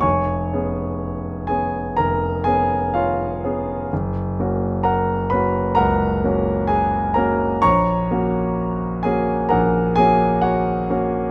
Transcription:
\new Staff \with { instrumentName = "Grand piano" } { \time 4/4 \key fis \major \tempo 4 = 64 << { <cis'' gis'' cis'''>4. <gis' gis''>8 <ais' ais''>8 <gis' gis''>8 <eis' cis'' eis''>4 | r4 <ais' fis'' ais''>8 <b' b''>8 <ais' fis'' ais''>4 <gis' gis''>8 <ais' ais''>8 | <cis'' ais'' cis'''>4. <gis' gis''>8 <ais' fis'' ais''>8 <gis' gis''>8 <fis' cis'' fis''>4 | } \\ { eis,,8 <b cis' gis'>4 <b cis'>8 eis,,8 <b cis'>4 <b cis' gis'>8 | fis,,8 <ais cis' fis'>4 <ais cis' fis'>8 cis,8 <ais cis' fis'>4 <ais cis' fis'>8 | ais,,8 <ais cis' fis'>4 <ais cis' fis'>8 ais,,8 <ais cis' fis'>4 <ais cis' fis'>8 | } >> }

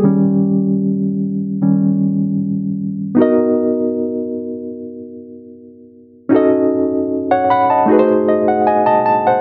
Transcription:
\new Staff \with { instrumentName = "Reed electric piano" } { \time 4/4 \key b \lydian \tempo 4 = 76 << { g'2. r4 | r1 | r4 r16 <cis'' fis''>16 <fis'' b''>16 <dis'' a''>8 r16 dis''16 fis''16 <dis'' gis''>16 <dis'' a''>16 a''16 <bis' fis''>16 | } \\ { <dis g cis'>2 <dis g cis'>8 r4. | <b dis' fis' ais' dis''>1 | <cis' dis' fis' a' dis''>2 <a dis' fis' gis' b' bis'>2 | } >> }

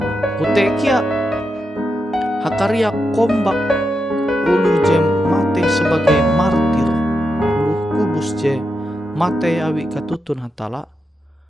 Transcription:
<<
  \new Staff \with { instrumentName = "Grand piano" } { \time 6/8 \key gis \minor \tempo 4. = 46 b'16 cis''16 e''16 dis''16 cis''16 e''16 dis''4 fis''8 | e''4 dis''16 b'16 cis''8. b'16 ais'16 gis'16 | ais'4 b'16 dis''16 cis''4. | gis'2~ gis'8 r8 | }
  \new Staff \with { instrumentName = "Grand piano" } { \time 6/8 \key gis \minor gis,8 <gis b dis'>4. <gis b dis'>4 | gis,8 <gis cis'>4. <gis cis'>4 | g,8 <ais cis' dis'>4 dis,8 <g ais dis'>4 | gis,8 <gis b dis'>4. <gis b dis'>4 | }
>>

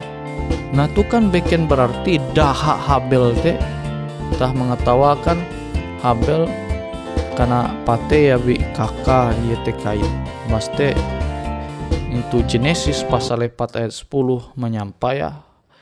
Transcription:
<<
  \new Staff \with { instrumentName = "Clean electric guitar" } { \time 4/4 \key c \mixolydian \tempo 4 = 126 <d a'>8 c'8 f'8 c'8 f'8 a'8 f'8 c8 | <c bes'>8 c'8 e'8 c'8 e'8 bes'8 e'8 d8 | <d a'>8 d'8 f'8 d'8 f'8 a'8 f'8 a'8 | <f a'>8 c'8 e'8 c'8 e'8 a'8 e'8 d8 |
<d a'>8 c'8 f'8 c'8 f'8 a'8 f'8 c8 | <c bes'>8 c'8 e'8 c'8 e'8 bes'8 e'8 d8 | <d a'>8 d'8 f'8 d'8 c8 c''8 e'8 bes'16 c''16 | }
  \new Staff \with { instrumentName = "Twelve-string acoustic guitar" } { \time 4/4 \key c \mixolydian <d a c' f' a'>8. <c' f' a'>8. <a c' f' a'>8 <a c' f' a'>8. <d a c' f' a'>8 <d a c' f' a'>16 <c e g c' e' bes'>8~ | <c e g c' e' bes'>8. <g c' e' bes'>8. <g c' e' bes'>8 <g c' e' bes'>8. <c e g c' e' bes'>8 <c e g c' e' bes'>16 <d bes d' f' a'>8~ | <d bes d' f' a'>8. <d' f' a'>8. <bes d' f' a'>8 <bes d' f' a'>8. <d bes d' f' a'>8 <d bes d' f' a'>8. | <a c' e' a'>8. <c' e' a'>8. <a c' e' a'>8 <a c' e' a'>8. <f a c' e' a'>8 <f a c' e' a'>16 <d f c' d' a'>8~ |
<d f c' d' a'>8. <c' d' a'>8. <f c' d' a'>8 <f c' d' a'>8. <d f c' d' a'>8 <d f c' d' a'>16 <c g bes e' bes'>8~ | <c g bes e' bes'>8. <bes e' bes'>8. <g bes e' bes'>8 <g bes e' bes'>8. <c g bes e' bes'>8 <c g bes e' bes'>16 <d f bes f' a'>8~ | <d f bes f' a'>8. <bes f' a'>8. <f bes f' a'>8 <g c' e' g'>8. <c g c' e' g'>8 <c g c' e' g'>8. | }
  \new Staff \with { instrumentName = "Upright bass" } { \clef bass \time 4/4 \key c \mixolydian d,8 r16 d,16 a,,8 d,8 a,,8 c,8 d,8 c,8~ | c,8 r16 c,16 c,8 e,8. r16 c,4 d,8 | d,8 r16 d,16 f,,8 bes,,8 f,,8 a,,8 bes,,8 a,,8 | f,8 r16 f,16 a,8 g,8. r16 f,4 d,8 |
d,8 r16 d,16 a,,8 f,,8 a,,8 bes,,8 a,,8 c,8~ | c,8 r16 c,16 c,8 e,8. r16 c,4 d,8 | d,8 r16 d,16 f,,8 bes,,8 c,8 d,8 e,8 d,8 | }
  \new DrumStaff \with { instrumentName = "Drums" } \drummode { \time 4/4 hh8 hho8 <hh bd sn>8 hho8 <hh bd>8 hho8 <hh bd sn>8 <hho bd>8 | hh8 hho8 <hh bd sn>8 hho8 <hh bd>8 hho8 <hh bd sn>8 <hho bd>8 | hh8 hho8 <hh bd sn>8 hho8 <hh bd>8 hho8 <hh bd sn>8 hho8 | <hh bd>8 hho8 <hh bd sn>8 hho8 <hh bd>8 hho8 <hh bd sn>8 <hho bd>8 |
hh8 hho8 <hh bd sn>8 hho8 <hh bd>8 hho8 <hh bd sn>8 <hho bd>8 | hh8 hho8 <hh bd sn>8 hho8 <hh bd>8 hho8 <hh bd sn>8 <hho bd>8 | hh8 hho8 <hh bd sn>8 hho8 <hh bd>8 hho8 <bd sn>16 tommh16 toml16 tomfh16 | }
>>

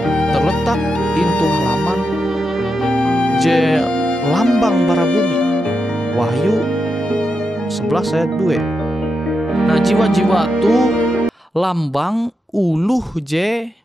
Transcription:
<<
  \new Staff \with { instrumentName = "Violin" } { \time 3/4 \key ees \major \tempo 4 = 64 g''8 bes''16 aes''16 bes''4. r8 | g''4 f''8. ees''16 d''4 | d''4 ees''4. r8 | r4 g'4 bes'4 | }
  \new Staff \with { instrumentName = "Synth pluck" } { \time 3/4 \key ees \major ees'16 d''16 bes'16 ees'16 g'16 g'16 ees'16 g'16 bes'16 ees'16 d''16 g'16 | bes'16 c'''16 bes''16 bes'16 f''16 f''16 bes'16 f''16 bes''16 bes'16 c'''16 f''16 | aes'16 bes''16 aes''16 aes'16 ees''16 ees''16 aes'16 ees''16 aes''16 aes'16 bes''16 ees''16 | ees'16 d''16 bes'16 ees'16 g'16 g'16 ees'16 g'16 bes'16 ees'16 d''16 g'16 | }
  \new Staff \with { instrumentName = "Ambient pad" } { \time 3/4 \key ees \major << { bes'2.~ | bes'2. | bes'2. | d''2. | } \\ { <d' g''>2. | <c' f'>2. | <bes aes'>2. | <bes bes'>2. | } >> }
  \new Staff \with { instrumentName = "Viola" } { \time 3/4 \key ees \major bes'4 aes'8 g'4.~ | g'4 f'2 | bes'2~ bes'8 r8 | r4 bes8 aes8 g8 f8 | }
  \new Staff \with { instrumentName = "Grand piano" } { \time 3/4 \key ees \major <ees, bes,>16 bes16 bes,16 d'16 bes'16 d'16 d''16 bes'16 d''16 bes'16 d'16 bes,16 | bes,16 f16 bes16 c'16 bes'16 c'16 c''16 bes'16 c''16 bes'16 c'16 f16 | aes,16 ees16 bes16 ees16 bes'16 bes16 bes'16 bes16 bes'16 bes16 ees16 bes16 | ees,16 bes16 ees'16 bes16 ees'16 bes'16 ees'16 d'16 bes'16 ees'16 bes'16 ees'16 | }
  \new Staff \with { instrumentName = "Cello" } { \time 3/4 \key ees \major g2. | c'2. | bes4 c'8 bes8 aes8 bes8 | r4 g4 bes4 | }
>>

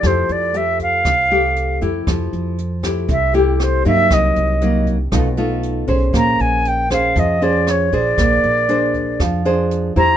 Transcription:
<<
  \new Staff \with { instrumentName = "Flute" } { \time 4/4 \key bes \lydian \tempo 4 = 118 c''8 d''8 e''8 f''2 r8 | r2 e''8 g'8 c''8 e''8 | ees''4. r2 r8 | bes''8 aes''8 g''8 f''8 ees''8 d''8 des''8 d''8~ |
d''2 r4. bes''8 | }
  \new Staff \with { instrumentName = "Nylon-string guitar" } { \time 4/4 \key bes \lydian << { <a e' g'>4 <a g'>4. <a g'>4 <a e' g'>8~ | <a e' g'>4 r8 <a e' g'>4 <a e' g'>4 <ges bes ees'>8~ | <ges bes ees'>4 <ges bes ees'>8 r8 <a dis' eis'>8 <a dis' eis'>4 <des' aes' c''>8~ | <des' aes' c''>4. <des' aes' c''>4 <des' aes' c''>4 <d' aes' c''>8~ |
<d' aes' c''>4 <d' aes' c''>4. <d' aes' c''>4 <e' g' c''>8 | } \\ { f2 c2 | f2 c2 | c2 b,2 | bes2 f2 |
bes2 f2 | } >> }
  \new Staff \with { instrumentName = "Upright bass" } { \clef bass \time 4/4 \key bes \lydian f,8 f,4. c,4. f,8 | f,8 f,4. c,4. g,8 | c,8 c,4. b,,4. b,,8 | bes,,8 bes,,4. f,4. bes,,8 |
bes,,8 bes,,4. f,4. e,8 | }
  \new DrumStaff \with { instrumentName = "Drums" } \drummode { \time 4/4 <hh bd ss>8 hh8 hh8 <hh bd>8 <hh bd ss>8 hh8 hh8 <hh bd>8 | <hh bd ss>8 hh8 hh8 <hh bd ss>8 <hh bd>8 hh8 <hh ss>8 <hh bd>8 | <hh bd ss>8 hh8 hh8 <hh bd>8 <hh bd ss>8 hh8 hh8 <hh bd>8 | <hh bd ss>8 hh8 hh8 <hh bd ss>8 <hh bd>8 hh8 <hh ss>8 <hh bd>8 |
<hh bd ss>8 hh8 hh8 <hh bd>8 <hh bd ss>8 hh8 hh8 <hh bd>8 | }
>>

